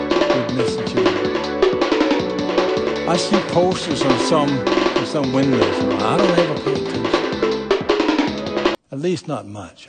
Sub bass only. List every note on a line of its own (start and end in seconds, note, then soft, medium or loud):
0.00 0.12 D2 loud
0.11 0.48 A1 loud
0.68 1.14 B1 loud
1.25 1.61 D2 loud
2.20 2.66 B1 loud
2.77 3.16 D2 loud
3.15 3.51 A1 loud
3.72 4.18 A1 loud
4.29 4.87 C2 loud
4.86 4.95 E1 loud
4.96 5.22 E1 medium
5.24 5.70 A1 loud
5.81 6.20 C2 loud
6.18 6.55 G1 loud
6.75 7.22 A1 loud
7.32 7.69 C#2 loud
8.27 8.74 C#2 loud